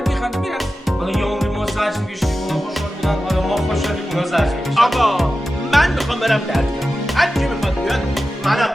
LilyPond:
<<
  \new Staff \with { instrumentName = "Synth keys" } { \time 4/4 \key ees \dorian \tempo 4 = 111 <des' ges' bes' des''>16 r16 <des' ges' bes' des''>8 r8 <des' ges' bes' c''>8 <c' ees' aes' c''>4. r8 | <des' ees' ges' bes'>8. r8. <des' ees' ges' bes'>8 r16 <des' ees' ges' bes'>4 r8. | <des' f' aes' bes'>8 r8 <des' f' aes' bes'>16 r16 <des' f' aes' bes'>4~ <des' f' aes' bes'>16 r4 r16 | <des' f' aes' bes'>8. r8. <des' f' aes' bes'>8 r16 <des' f' aes' bes'>4 r8. | }
  \new Staff \with { instrumentName = "String machine" } { \time 4/4 \key ees \dorian << { r1 | <bes des' ges'>1 | <aes f'>1~ | <aes f'>1 | } \\ { r1 | ees1 | des1 | des1 | } >> }
  \new Staff \with { instrumentName = "FM bass" } { \clef bass \time 4/4 \key ees \dorian ges,,16 r16 ges,16 r16 ges,,16 r16 ges,16 r16 aes,,16 r16 aes,,16 aes,,16 aes,,16 r16 aes,16 r16 | ees,16 r16 ees16 r16 ees,16 r16 ees16 r16 ees,16 r16 ees,16 ees,16 ees,16 r16 ees16 r16 | des,16 r16 des16 r16 des,16 r16 des16 r16 des,16 r16 des,16 des,16 des,16 r16 des16 r16 | des,16 r16 des16 r16 des,16 r16 des16 r16 des,16 r16 des,16 des,16 des,16 r16 des16 r16 | }
  \new DrumStaff \with { instrumentName = "Drums" } \drummode { \time 4/4 <hh bd>8 hh8 <hh sn>8 <hh bd>8 <hh bd>8 <hh bd>8 <hh sn>8 hh8 | <cymc hh bd>8 hh8 <hh sn>8 <hh bd>8 <hh bd>8 hh8 <hh sn>8 hh8 | <hh bd>8 hh8 <hh sn>8 <hh bd>8 hh8 <hh bd>8 <hh sn>8 hh8 | <hh bd>8 hh8 <hh sn>8 <hh bd>8 <hh bd>8 hh8 <hh sn>8 hh8 | }
>>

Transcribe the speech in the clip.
میخنده میرقصین. حالا یه عمری ما زجر می‌کشیم اونا خوشحال بودن. حالا ما خوشحالیم اونا زجر می‌کشن. آقا من می‌خوام برم دریا. هر کی می‌خواد بیاد بیاد. منم